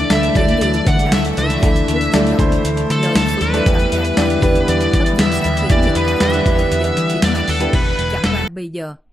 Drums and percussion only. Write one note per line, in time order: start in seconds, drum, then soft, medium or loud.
0.10 snare loud
0.10 closed hi-hat loud
0.10 tambourine medium
0.10 shaker medium
0.23 closed hi-hat medium
0.23 shaker soft
0.35 kick medium
0.35 closed hi-hat medium
0.35 shaker medium
0.48 closed hi-hat medium
0.48 shaker soft
0.61 closed hi-hat medium
0.61 shaker medium
0.73 closed hi-hat medium
0.73 shaker soft
0.87 kick medium
0.87 closed hi-hat medium
0.87 shaker soft
0.99 closed hi-hat medium
0.99 shaker medium
1.12 snare loud
1.12 closed hi-hat loud
1.12 tambourine medium
1.12 shaker medium
1.25 closed hi-hat medium
1.25 shaker soft
1.37 closed hi-hat medium
1.37 shaker medium
1.50 closed hi-hat medium
1.50 shaker medium
1.63 kick loud
1.63 closed hi-hat medium
1.63 shaker medium
1.76 closed hi-hat soft
1.76 shaker medium
1.88 closed hi-hat medium
1.88 shaker soft
2.01 closed hi-hat medium
2.01 shaker medium
2.14 snare loud
2.14 closed hi-hat loud
2.14 tambourine medium
2.14 shaker medium
2.27 closed hi-hat soft
2.27 shaker soft
2.39 kick medium
2.39 closed hi-hat medium
2.39 shaker medium
2.52 closed hi-hat medium
2.52 shaker soft
2.65 closed hi-hat loud
2.65 shaker medium
2.77 closed hi-hat soft
2.77 shaker soft
2.90 closed hi-hat medium
2.90 shaker soft
3.03 closed hi-hat medium
3.03 shaker medium
3.15 snare loud
3.15 closed hi-hat loud
3.15 tambourine medium
3.15 shaker medium
3.28 closed hi-hat medium
3.28 shaker soft
3.41 closed hi-hat medium
3.41 shaker medium
3.54 closed hi-hat medium
3.54 shaker medium
3.66 kick loud
3.66 closed hi-hat medium
3.66 shaker medium
3.79 closed hi-hat soft
3.79 shaker medium
3.92 closed hi-hat medium
3.92 shaker medium
4.05 closed hi-hat medium
4.05 shaker medium
4.17 snare loud
4.17 closed hi-hat loud
4.17 tambourine medium
4.17 shaker medium
4.30 closed hi-hat medium
4.30 shaker soft
4.42 kick loud
4.42 closed hi-hat medium
4.42 shaker medium
4.55 closed hi-hat soft
4.55 shaker soft
4.68 closed hi-hat medium
4.68 shaker medium
4.80 closed hi-hat soft
4.80 shaker soft
4.93 kick medium
4.93 closed hi-hat medium
4.93 shaker soft
5.06 closed hi-hat medium
5.06 shaker medium
5.19 snare loud
5.19 closed hi-hat loud
5.19 tambourine medium
5.19 shaker medium
5.32 closed hi-hat medium
5.32 shaker soft
5.44 closed hi-hat medium
5.44 shaker medium
5.57 closed hi-hat medium
5.57 shaker medium
5.69 kick loud
5.69 closed hi-hat medium
5.69 shaker medium
5.82 closed hi-hat soft
5.82 shaker medium
5.95 closed hi-hat medium
5.95 shaker soft
6.08 closed hi-hat medium
6.08 shaker medium
6.20 snare loud
6.20 closed hi-hat loud
6.20 tambourine medium
6.20 shaker medium
6.33 closed hi-hat medium
6.33 shaker soft
6.45 kick medium
6.45 closed hi-hat medium
6.45 shaker medium
6.59 closed hi-hat medium
6.59 shaker soft
6.71 closed hi-hat medium
6.71 shaker medium
6.84 closed hi-hat medium
6.84 shaker soft
6.97 closed hi-hat medium
6.97 shaker soft
7.09 closed hi-hat medium
7.09 shaker medium
7.22 snare loud
7.22 closed hi-hat loud
7.22 tambourine medium
7.22 shaker medium
7.35 closed hi-hat medium
7.35 shaker medium
7.48 open hi-hat medium
7.48 shaker medium
7.60 closed hi-hat medium
7.60 shaker medium
7.73 kick loud
7.73 closed hi-hat medium
7.73 crash medium
7.99 closed hi-hat medium
8.24 snare loud
8.24 closed hi-hat loud